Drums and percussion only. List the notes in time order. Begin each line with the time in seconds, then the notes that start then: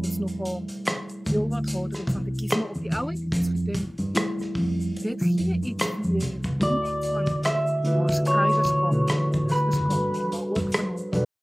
0.04 closed hi-hat, shaker
0.28 closed hi-hat, shaker
0.45 closed hi-hat
0.68 closed hi-hat, shaker
0.85 finger snap, cross-stick, closed hi-hat, shaker
1.09 shaker
1.26 kick, closed hi-hat, shaker
1.51 shaker
1.67 closed hi-hat, shaker
1.92 cross-stick, shaker
2.07 kick, closed hi-hat, shaker
2.35 shaker
2.50 finger snap, cross-stick, closed hi-hat, shaker
2.75 shaker
2.92 kick, closed hi-hat, shaker
3.16 shaker
3.32 kick, closed hi-hat, shaker
3.56 shaker
3.74 kick, closed hi-hat, shaker
3.98 closed hi-hat, shaker
4.15 finger snap, cross-stick, closed hi-hat, shaker
4.39 cross-stick, shaker
4.55 kick, open hi-hat
4.81 shaker
4.96 closed hi-hat, shaker
5.22 shaker
5.38 closed hi-hat
5.63 shaker
5.79 finger snap, cross-stick, closed hi-hat, shaker
6.03 shaker
6.20 cross-stick, closed hi-hat, shaker
6.43 kick, shaker
6.61 kick, closed hi-hat, shaker
6.85 closed hi-hat, shaker
7.03 closed hi-hat, shaker
7.26 kick, closed hi-hat, shaker
7.43 finger snap, cross-stick, closed hi-hat, shaker
7.67 shaker
7.85 closed hi-hat
8.08 kick, shaker
8.25 closed hi-hat, shaker
8.50 cross-stick, shaker
8.65 kick, closed hi-hat, shaker
8.92 shaker
9.07 finger snap, cross-stick, closed hi-hat, shaker
9.33 kick, shaker
9.49 cross-stick, closed hi-hat, shaker
9.73 kick, cross-stick, shaker
9.90 closed hi-hat, shaker
10.14 closed hi-hat, shaker
10.32 closed hi-hat, shaker
10.55 kick, closed hi-hat, shaker
10.72 finger snap, cross-stick, closed hi-hat, shaker
10.97 shaker
11.13 kick, closed hi-hat